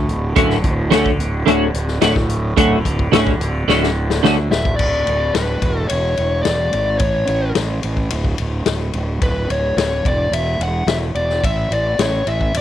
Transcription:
Already playing: tanpura D2 A2 D3
0.08 fingered electric bass D1, closed hi-hat
0.20 tanpura D3
0.36 fingered electric bass D1, clean electric guitar D3 A3 C#4 F#4, kick, closed hi-hat
0.50 snare
0.64 fingered electric bass D1, kick, closed hi-hat
0.82 tanpura D3
0.91 fingered electric bass D2, clean electric guitar D3 A3 C#4 F#4, snare, closed hi-hat
1.06 kick
1.19 fingered electric bass D1, closed hi-hat
1.44 fingered electric bass D1, tanpura D2, clean electric guitar D3 A3 C#4, closed hi-hat
1.48 clean electric guitar F#4
1.74 fingered electric bass D1, closed hi-hat
1.88 snare
2.01 fingered electric bass D1, clean electric guitar D3 A3 C#4 F#4, snare, closed hi-hat
2.06 tanpura A2
2.15 muted clean electric guitar stroke, kick, snare
2.29 closed hi-hat
2.57 fingered electric bass D1, clean electric guitar D3 A3 C#4 F#4, kick, closed hi-hat
2.68 tanpura D3
2.85 fingered electric bass D1, kick, closed hi-hat
2.99 kick
3.12 fingered electric bass D1, clean electric guitar D3 A3 C#4 F#4, snare, closed hi-hat
3.27 tanpura D3, kick
3.39 fingered electric bass D1, closed hi-hat
3.67 fingered electric bass D1, clean electric guitar D3 A3 C#4 F#4, snare
3.83 snare
3.93 tanpura D2
4.10 snare
4.23 fingered electric bass D2, clean electric guitar D3 A3 C#4 F#4, snare
4.37 muted clean electric guitar stroke
4.50 fingered electric bass D1, lead electric guitar E5, snare
4.57 tanpura A2
4.65 kick
4.76 fingered electric bass D1, lead electric guitar D5, kick, crash
5.07 fingered electric bass D1, ride
5.34 fingered electric bass D1, lead electric guitar B4, snare, ride
5.61 fingered electric bass E1, kick, ride
5.89 fingered electric bass E1, lead electric guitar C#5, ride
6.17 fingered electric bass E1, ride
6.43 fingered electric bass E1, lead electric guitar D5, snare, ride
6.73 fingered electric bass G#1, ride
6.99 fingered electric bass A1, lead electric guitar C#5, kick, ride
7.27 fingered electric bass A1, ride
7.55 fingered electric bass A1, snare, ride
7.83 fingered electric bass A1, ride
7.97 kick
8.10 fingered electric bass D1, ride
8.24 kick
8.38 fingered electric bass D1, ride
8.66 fingered electric bass D1, snare, ride
8.93 fingered electric bass D1, ride
9.22 fingered electric bass D1, lead electric guitar B4, kick, ride
9.50 fingered electric bass D1, lead electric guitar C#5, ride
9.76 fingered electric bass D1, lead electric guitar C#5, snare, ride
10.05 fingered electric bass E1, lead electric guitar D5, kick, ride
10.31 fingered electric bass E1, lead electric guitar E5, ride
10.59 fingered electric bass E1, lead electric guitar F#5, ride
10.86 fingered electric bass E1, lead electric guitar E5, snare, ride
11.15 fingered electric bass E1, lead electric guitar D5, ride
11.30 snare
11.43 fingered electric bass A1, lead electric guitar E5, kick, ride
11.70 fingered electric bass A1, lead electric guitar D5, ride
11.99 fingered electric bass A1, lead electric guitar C#5, snare, ride
12.27 fingered electric bass A1, lead electric guitar E5, ride
12.41 kick
12.54 fingered electric bass D1, lead electric guitar D5, ride

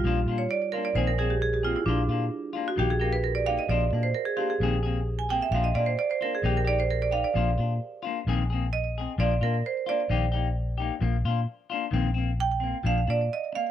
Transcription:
0.04 fingered electric bass A#1, clean electric guitar F3 A#3 D4 F4
0.26 fingered electric bass A#2, clean electric guitar D4 F4
0.31 clean electric guitar A#3
0.38 marimba C#5
0.51 marimba D5
0.72 clean electric guitar D4 F4, marimba A#4
0.77 clean electric guitar A#3
0.85 marimba D5
0.95 fingered electric bass A#1, clean electric guitar D#3 A#3 C4 G#4, marimba C5
1.07 marimba A#4
1.18 clean electric guitar A#3 C4 G#4, marimba G#4
1.30 marimba G4
1.42 marimba G#4
1.54 marimba G4
1.63 clean electric guitar A#3 C4 G#4, marimba F4
1.76 marimba E4
1.86 fingered electric bass A#1, clean electric guitar F3 A#3 D4 F4, marimba D4
2.08 fingered electric bass A#2, clean electric guitar D4 F4
2.12 clean electric guitar A#3
2.53 clean electric guitar A#3 D4 F4
2.68 marimba F#4
2.76 fingered electric bass A#1, clean electric guitar D#3 A#3 D#4 G4, marimba G4
2.90 marimba G#4
3.00 clean electric guitar A#3 D#4 G4, marimba A#4
3.13 marimba B4
3.24 marimba A#4
3.35 marimba D5
3.46 clean electric guitar A#3 D#4 G4, marimba F5
3.59 marimba D#5
3.69 fingered electric bass A#1, clean electric guitar F3 A#3 D4 F4, marimba D5
3.91 fingered electric bass A#2, clean electric guitar A#3 D4, muted clean electric guitar stroke
4.03 marimba C5
4.15 marimba A#4
4.25 marimba G#4
4.37 clean electric guitar A#3 D4 F4, marimba G4
4.50 marimba G#4
4.60 fingered electric bass A#1, clean electric guitar D#3 A#3 C4 G#4
4.83 clean electric guitar A#3 C4 G#4
5.19 marimba G#5
5.29 clean electric guitar A#3 C4 G#4, marimba G5
5.42 marimba E5
5.51 fingered electric bass A#1, clean electric guitar F3 A#3 D4 F4, marimba F5
5.64 marimba D#5
5.74 fingered electric bass A#2, clean electric guitar D4 F4, marimba D5
5.79 clean electric guitar A#3
5.86 marimba C5
5.99 marimba D5
6.11 marimba C5
6.21 clean electric guitar A#3 D4 F4, marimba A#4
6.35 marimba G#4
6.43 fingered electric bass A#1, clean electric guitar D#3 A#3 D#4 G4, marimba G4
6.57 marimba A#4
6.65 clean electric guitar D#4 G4, marimba D5
6.80 marimba C5
6.91 marimba A#4
7.02 marimba D5
7.11 clean electric guitar D#4 G4, marimba F5
7.24 marimba D5
7.34 fingered electric bass A#1, clean electric guitar F3 A#3 D4 F4
7.58 fingered electric bass A#2, clean electric guitar D4 F4
8.03 clean electric guitar D4 F4
8.07 clean electric guitar A#3
8.27 fingered electric bass A#1, clean electric guitar D#3 A#3 C4 G#4
8.50 clean electric guitar A#3 C4 G#4
8.73 marimba D#5
8.98 clean electric guitar C4 G#4, muted clean electric guitar stroke
9.18 fingered electric bass A#1, clean electric guitar F3 A#3 D4 F4, marimba D5
9.41 fingered electric bass A#2, clean electric guitar A#3 D4 F4, marimba A#4
9.66 marimba C5
9.86 clean electric guitar A#3 D4 F4, marimba D5
10.10 fingered electric bass A#1, clean electric guitar D#3 A#3 D#4 G4
10.32 clean electric guitar A#3 D#4 G4
10.78 clean electric guitar D#4 G4
10.82 clean electric guitar A#3
11.01 fingered electric bass A#1, clean electric guitar F3 A#3, muted clean electric guitar stroke
11.25 fingered electric bass A#2, clean electric guitar A#3 D4 F4
11.70 clean electric guitar A#3 D4 F4
11.91 fingered electric bass A#1, clean electric guitar D#3 A#3 C4
12.14 clean electric guitar A#3 C4
12.40 marimba G5
12.60 clean electric guitar A#3 C4
12.83 fingered electric bass A#1, clean electric guitar F3 A#3 D4, marimba F5
13.07 fingered electric bass A#2, clean electric guitar D4, marimba D5
13.33 marimba D#5
13.53 clean electric guitar A#3, marimba F5, muted clean electric guitar stroke

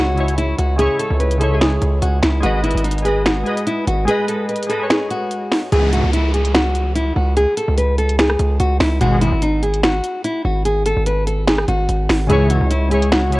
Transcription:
Already playing: 808-style bass C#2, synth keys C#3 G#3 E4 C#5, nylon-string guitar F#4
0.15 synth keys C#3 G#3 E4, closed hi-hat
0.20 synth keys C#5
0.28 closed hi-hat
0.38 nylon-string guitar E4, closed hi-hat
0.58 808-style bass C#2, nylon-string guitar F#4, closed hi-hat
0.76 synth keys C#3 G#3 E4, nylon-string guitar G#4, closed hi-hat
0.82 synth keys C#5
0.99 nylon-string guitar A4, closed hi-hat
1.11 808-style bass C#2
1.20 nylon-string guitar B4, closed hi-hat
1.31 closed hi-hat
1.38 synth keys C#3 G#3 E4, nylon-string guitar A4, closed hi-hat
1.44 synth keys C#5
1.49 synth keys C#3 G#3 E4
1.54 synth keys G#4
1.61 nylon-string guitar G#4, finger snap, snare, closed hi-hat
1.82 808-style bass C#2, closed hi-hat
2.02 808-style bass C#2, nylon-string guitar F#4, closed hi-hat
2.22 808-style bass C#2, nylon-string guitar E4, finger snap, snare, closed hi-hat
2.41 808-style bass G#1, synth keys G#3 G#4 B4, nylon-string guitar F#4, closed hi-hat
2.46 synth keys D#5
2.64 nylon-string guitar E4, closed hi-hat
2.71 closed hi-hat
2.75 808-style bass G#1, closed hi-hat
2.84 nylon-string guitar D#4, closed hi-hat
2.91 closed hi-hat
2.98 closed hi-hat
3.02 synth keys G#3 G#4 B4, nylon-string guitar G#4, closed hi-hat
3.08 synth keys D#5
3.26 nylon-string guitar F#4, finger snap, snare, closed hi-hat
3.43 synth keys G#3 G#4 B4, closed hi-hat
3.49 synth keys D#5
3.57 closed hi-hat
3.67 nylon-string guitar E4, closed hi-hat
3.87 808-style bass G#1, nylon-string guitar F#4, closed hi-hat
4.05 synth keys G#3 G#4 B4, nylon-string guitar G#4, closed hi-hat
4.11 synth keys D#5
4.28 nylon-string guitar A4, closed hi-hat
4.49 nylon-string guitar B4, closed hi-hat
4.56 closed hi-hat
4.63 closed hi-hat
4.67 synth keys G#3 G#4 B4, nylon-string guitar A4, closed hi-hat
4.72 synth keys D#5
4.78 synth keys G#3 G#4 B4
4.83 synth keys C#5
4.90 nylon-string guitar G#4, finger snap, snare, closed hi-hat
5.11 nylon-string guitar F#4, closed hi-hat
5.31 closed hi-hat
5.52 finger snap, snare, open hi-hat
5.72 808-style bass C#2, analog polysynth C#2 G#2 E3, nylon-string guitar G#4, closed hi-hat, downlifter
5.93 nylon-string guitar F#4, closed hi-hat
6.04 808-style bass C#2
6.13 nylon-string guitar E4, closed hi-hat
6.34 nylon-string guitar G#4, closed hi-hat
6.45 closed hi-hat
6.54 nylon-string guitar F#4, finger snap, snare, closed hi-hat
6.75 closed hi-hat
6.95 nylon-string guitar E4, closed hi-hat
7.16 808-style bass C#2, nylon-string guitar F#4
7.37 nylon-string guitar G#4, closed hi-hat
7.57 nylon-string guitar A4, closed hi-hat
7.68 808-style bass C#2
7.78 nylon-string guitar B4, closed hi-hat
7.98 nylon-string guitar A4, closed hi-hat
8.09 closed hi-hat
8.19 nylon-string guitar G#4, finger snap, snare, closed hi-hat
8.30 cross-stick
8.39 808-style bass C#2, closed hi-hat
8.60 808-style bass C#2, nylon-string guitar F#4, closed hi-hat
8.80 808-style bass C#2, nylon-string guitar E4, finger snap, snare, open hi-hat
9.01 808-style bass G#1, analog polysynth D#2 B2 G#3, nylon-string guitar F#4, closed hi-hat
9.21 nylon-string guitar E4, closed hi-hat
9.32 808-style bass G#1
9.42 nylon-string guitar D#4, closed hi-hat
9.63 nylon-string guitar G#4, closed hi-hat
9.74 closed hi-hat
9.83 nylon-string guitar F#4, finger snap, snare, closed hi-hat
10.04 closed hi-hat
10.24 nylon-string guitar E4, closed hi-hat
10.45 808-style bass G#1, nylon-string guitar F#4
10.65 nylon-string guitar G#4, closed hi-hat
10.86 nylon-string guitar A4, closed hi-hat
10.97 808-style bass G#1
11.06 nylon-string guitar B4, closed hi-hat
11.27 nylon-string guitar A4, closed hi-hat
11.48 nylon-string guitar G#4, finger snap, snare, closed hi-hat
11.58 cross-stick
11.68 808-style bass G#1, nylon-string guitar F#4, closed hi-hat
11.89 808-style bass G#1, closed hi-hat
12.09 808-style bass G#1, finger snap, snare, open hi-hat
12.27 analog polysynth C#2 G#2 E3, 808-style bass C#2, synth keys C#3 G#3 E4, nylon-string guitar G#4, closed hi-hat
12.33 synth keys C#5
12.50 nylon-string guitar F#4, closed hi-hat
12.61 808-style bass C#2
12.71 nylon-string guitar E4, closed hi-hat
12.88 synth keys C#3 G#3 E4, nylon-string guitar G#4, closed hi-hat
12.94 synth keys C#5
13.02 closed hi-hat
13.12 nylon-string guitar F#4, finger snap, snare, closed hi-hat
13.30 synth keys C#3 G#3 E4, closed hi-hat
13.35 synth keys C#5

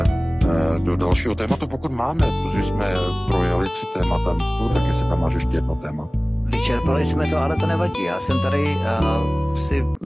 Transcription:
Already playing: grand piano E3 F#3 C#4 C#5 D5 E5 F#5
0.05 fretless electric bass E1, grand piano F#5, kick, closed hi-hat
0.41 fretless electric bass F#1, grand piano E3 F#3 C#4, kick, closed hi-hat
0.78 closed hi-hat
1.12 fretless electric bass E1, kick, closed hi-hat
1.48 snare, closed hi-hat
1.83 closed hi-hat
2.19 fretless electric bass F#1, clean electric guitar A4, kick, closed hi-hat
2.53 fretless electric bass G1, grand piano G3 D4 A5
2.59 grand piano A#3 D5
2.95 clean electric guitar F#4
3.28 fretless electric bass A#1, clean electric guitar G4
3.63 clean electric guitar A4, muted fretless electric bass stroke
4.00 fretless electric bass A1, clean electric guitar A#4
4.40 clean electric guitar G4
4.68 fretless electric bass B1, grand piano B2 B3 D4
4.73 grand piano A4 C#5, clean electric guitar A4
5.42 fretless electric bass B1
5.79 muted fretless electric bass stroke
6.14 fretless electric bass A1
6.53 clean electric guitar B4
6.83 fretless electric bass E2, grand piano E3 B3 D4
6.88 grand piano G4 F5
6.96 grand piano F#5
7.06 clean electric guitar A4
7.25 clean electric guitar G4
7.57 fretless electric bass G2, clean electric guitar A4
7.93 clean electric guitar B4, muted fretless electric bass stroke
8.28 fretless electric bass F#2, clean electric guitar C#5
8.66 clean electric guitar A4
8.96 fretless electric bass D2, grand piano F#3 D4 E4
9.01 grand piano F#4 B4, clean electric guitar B4
9.10 grand piano C#5
9.71 fretless electric bass D2

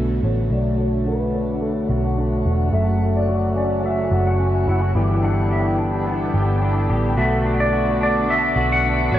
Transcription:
Already playing: picked electric bass B1, tonewheel organ D3 A3 B3 F#4, clean electric guitar A3 D4 F#4, electric slide guitar F#5
0.23 picked electric bass A1, clean electric guitar F#4, electric slide guitar C#5
0.51 picked electric bass B1, clean electric guitar A3 F#4, tonewheel organ C#5, electric slide guitar D5
0.78 clean electric guitar D4, electric slide guitar C#5
1.06 clean electric guitar F#4, electric slide guitar B4
1.34 clean electric guitar D4
1.61 clean electric guitar A3
1.89 picked electric bass B1, clean electric guitar F#4
1.98 electric slide guitar A4
2.17 clean electric guitar D4
2.45 picked electric bass E1, clean electric guitar F#4
2.72 picked electric bass F#1, tonewheel organ C#3 F#3 F#4, clean electric guitar A3 F#4, electric slide guitar E5
3.16 electric slide guitar D5
3.28 clean electric guitar F#4
3.56 clean electric guitar C#4, electric slide guitar D5
3.84 clean electric guitar A3, electric slide guitar E5
4.12 picked electric bass F#1, clean electric guitar F#4
4.27 electric slide guitar F#5
4.39 clean electric guitar C#4
4.67 picked electric bass F#1, clean electric guitar E4, electric slide guitar F#5
4.81 clean electric guitar F#4
4.95 picked electric bass G1, tonewheel organ D3 G3 B3 E4, clean electric guitar E3 G4, electric slide guitar G5
5.22 clean electric guitar D4, electric slide guitar F#5
5.50 clean electric guitar G4, electric slide guitar E5
5.78 clean electric guitar D4
6.06 clean electric guitar B3
6.34 picked electric bass G1, clean electric guitar G4
6.62 clean electric guitar D4
6.89 picked electric bass A1, clean electric guitar G4
7.17 picked electric bass B1, clean electric guitar A3 F#4, tonewheel organ A3 F#4, electric slide guitar E5
7.45 clean electric guitar D4
7.60 electric slide guitar D5
7.73 clean electric guitar F#4
8.01 clean electric guitar D4, electric slide guitar D5
8.28 clean electric guitar A3, electric slide guitar E5
8.56 picked electric bass B1, clean electric guitar F#4
8.72 electric slide guitar F#5
8.84 clean electric guitar D4
9.12 picked electric bass A1, clean electric guitar F#4, electric slide guitar C#5

